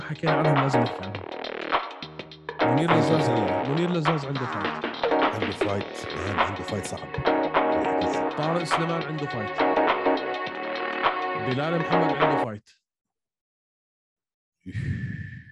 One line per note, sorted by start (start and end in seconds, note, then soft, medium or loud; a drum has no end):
0.00 0.26 D#2 loud
0.16 closed hi-hat soft
0.16 tambourine soft
0.27 0.42 D#1 loud
0.27 0.41 C#4 medium
0.27 0.41 D#4 medium
0.27 0.41 F#4 medium
0.27 0.41 A#4 medium
0.27 clap medium
0.27 tambourine medium
0.44 1.00 C#2 medium
0.44 0.54 C#4 medium
0.44 0.54 D#4 medium
0.44 0.54 F#4 medium
0.44 0.54 A#4 loud
0.44 closed hi-hat medium
0.44 tambourine soft
0.57 clap loud
0.57 tambourine soft
0.73 0.83 C#4 medium
0.73 0.83 D#4 medium
0.73 0.83 F#4 medium
0.73 0.83 A#4 loud
0.73 tambourine soft
0.86 tambourine medium
1.03 closed hi-hat medium
1.03 tambourine soft
1.15 1.71 D#1 loud
1.15 kick loud
1.15 tambourine soft
1.32 closed hi-hat medium
1.32 tambourine soft
1.44 tambourine medium
1.62 closed hi-hat medium
1.62 tambourine soft
1.64 tambourine soft
1.70 clap loud
1.70 tambourine soft
1.73 tambourine soft
1.79 tambourine soft
1.83 tambourine soft
1.91 closed hi-hat medium
1.91 tambourine soft
2.02 2.59 D#2 loud
2.02 tambourine medium
2.19 kick loud
2.19 closed hi-hat medium
2.19 tambourine soft
2.31 tambourine soft
2.49 cross-stick medium
2.49 closed hi-hat soft
2.49 tambourine soft
2.60 2.75 D#1 loud
2.60 2.81 C#4 medium
2.60 2.81 D#4 medium
2.60 2.81 F#4 medium
2.60 2.81 A#4 loud
2.60 clap medium
2.60 tambourine medium
2.77 2.88 D#2 loud
2.77 closed hi-hat medium
2.77 tambourine soft
2.89 3.33 D#2 loud
2.89 3.16 C#4 medium
2.89 3.16 D#4 medium
2.89 3.16 F#4 medium
2.89 3.16 A#4 loud
2.89 clap loud
2.89 tambourine soft
2.94 tambourine soft
2.98 tambourine soft
3.03 tambourine soft
3.07 tambourine soft
3.10 tambourine soft
3.13 tambourine soft
3.16 kick loud
3.16 tambourine soft
3.19 3.45 C#4 medium
3.19 3.45 D#4 medium
3.19 3.45 F#4 medium
3.19 3.45 A#4 loud
3.19 tambourine medium
3.36 3.91 C#2 loud
3.36 closed hi-hat medium
3.36 tambourine soft
3.48 3.61 C#4 medium
3.48 3.61 D#4 medium
3.48 3.61 F#4 medium
3.48 3.61 A#4 medium
3.48 kick loud
3.48 tambourine soft
3.65 closed hi-hat medium
3.65 tambourine soft
3.77 kick medium
3.77 tambourine medium
3.94 4.33 D#2 medium
3.94 closed hi-hat medium
3.94 tambourine soft
4.06 clap loud
4.06 tambourine soft
4.23 closed hi-hat medium
4.23 tambourine soft
4.35 4.79 D#2 loud
4.35 kick loud
4.35 tambourine medium
4.44 tambourine soft
4.52 closed hi-hat medium
4.61 snare medium
4.61 closed hi-hat medium
4.61 tambourine soft
4.70 closed hi-hat soft
4.81 5.20 D#1 loud
4.81 snare medium
4.81 closed hi-hat soft
4.81 tambourine soft
4.94 tambourine medium
4.96 tambourine medium
4.99 tambourine soft
5.02 snare medium
5.02 tambourine soft
5.08 5.27 D#4 medium
5.08 5.27 F#4 medium
5.08 closed hi-hat medium
5.08 tambourine soft
5.11 5.27 C#4 medium
5.11 5.27 A#4 loud
5.11 tambourine soft
5.13 tambourine soft
5.19 5.37 D1 loud
5.19 tambourine soft
5.23 snare medium
5.23 clap loud
5.23 tambourine soft
5.40 5.79 G#1 loud
5.40 snare loud
5.40 closed hi-hat soft
5.40 tambourine soft
5.52 tambourine medium
5.61 snare loud
5.69 closed hi-hat medium
5.69 tambourine soft
5.81 6.37 D#1 medium
5.81 12.44 D#3 medium
5.81 12.44 C#4 medium
5.81 12.44 F#4 medium
5.81 kick loud
5.81 crash medium
5.81 tambourine soft
5.98 closed hi-hat medium
5.98 tambourine soft
6.10 tambourine medium
6.27 closed hi-hat medium
6.27 tambourine soft
6.39 clap loud
6.39 tambourine soft
6.56 closed hi-hat medium
6.56 tambourine soft
6.68 7.25 D#2 loud
6.68 tambourine medium
6.85 kick loud
6.85 closed hi-hat medium
6.85 tambourine soft
6.97 tambourine soft
7.14 cross-stick medium
7.14 closed hi-hat soft
7.14 tambourine soft
7.26 7.41 D#1 loud
7.26 7.47 C#4 medium
7.26 7.47 D#4 medium
7.26 7.47 F#4 medium
7.26 7.47 A#4 loud
7.26 clap medium
7.26 tambourine medium
7.43 7.54 D#2 loud
7.43 tambourine soft
7.55 7.99 D#2 loud
7.55 7.82 C#4 medium
7.55 7.82 D#4 medium
7.55 7.82 F#4 medium
7.55 7.82 A#4 loud
7.55 clap loud
7.55 tambourine soft
7.72 tambourine soft
7.85 8.12 C#4 medium
7.85 8.12 D#4 medium
7.85 8.12 F#4 medium
7.85 8.12 A#4 loud
7.85 kick loud
8.02 8.58 C#2 medium
8.02 closed hi-hat medium
8.02 tambourine medium
8.14 8.27 C#4 medium
8.14 8.28 D#4 medium
8.14 8.28 F#4 medium
8.14 8.27 A#4 medium
8.14 kick loud
8.14 tambourine soft
8.31 closed hi-hat medium
8.31 tambourine soft
8.43 tambourine medium
8.60 9.00 D#2 loud
8.60 closed hi-hat medium
8.60 tambourine soft
8.72 clap loud
8.72 tambourine soft
8.89 closed hi-hat medium
8.89 tambourine soft
9.01 9.58 D#2 loud
9.01 kick loud
9.01 tambourine medium
9.18 closed hi-hat medium
9.18 tambourine soft
9.30 tambourine soft
9.47 closed hi-hat soft
9.47 tambourine soft
9.59 9.74 D#1 loud
9.59 9.73 C#4 medium
9.59 9.73 D#4 medium
9.59 9.73 F#4 medium
9.59 9.73 A#4 medium
9.59 clap medium
9.59 tambourine medium
9.76 10.16 C#2 loud
9.76 9.86 C#4 medium
9.76 9.86 D#4 medium
9.76 9.86 F#4 medium
9.76 9.86 A#4 loud
9.76 closed hi-hat medium
9.76 tambourine soft
9.88 clap loud
9.88 tambourine soft
10.05 10.15 C#4 medium
10.05 10.15 D#4 medium
10.05 10.15 F#4 medium
10.05 10.15 A#4 loud
10.05 tambourine soft
10.16 10.32 C2 loud
10.16 tambourine medium
10.34 closed hi-hat medium
10.34 tambourine soft
10.46 11.04 D#1 loud
10.46 kick loud
10.46 tambourine soft
10.55 closed hi-hat medium
10.63 tambourine soft
10.75 tambourine medium
10.93 closed hi-hat medium
10.93 tambourine soft
11.05 clap loud
11.05 tambourine soft
11.22 closed hi-hat medium
11.22 tambourine soft
11.35 11.91 D#2 loud
11.51 kick loud
11.51 closed hi-hat medium
11.51 tambourine medium
11.63 tambourine soft
11.80 cross-stick medium
11.80 closed hi-hat soft
11.80 tambourine soft
11.92 12.07 D#1 loud
11.92 12.13 C#4 medium
11.92 12.13 D#4 medium
11.92 12.13 F#4 medium
11.92 12.13 A#4 loud
11.92 clap medium
11.92 tambourine medium
12.09 12.20 D#2 loud
12.09 closed hi-hat medium
12.09 tambourine soft
12.21 12.44 D#2 loud
12.21 12.44 C#4 medium
12.21 12.44 D#4 medium
12.21 12.44 F#4 medium
12.21 12.44 A#4 loud
12.21 clap loud
12.21 tambourine soft
12.38 tambourine soft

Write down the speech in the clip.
حكينا عنهم لازم نحكي عنهم. منير لزاز هلا- منير لزاز عنده fight عنده fight مان عنده fight صعب. ما راح أكذب. طارق سليمان عنده fight بلال محمد عنده fight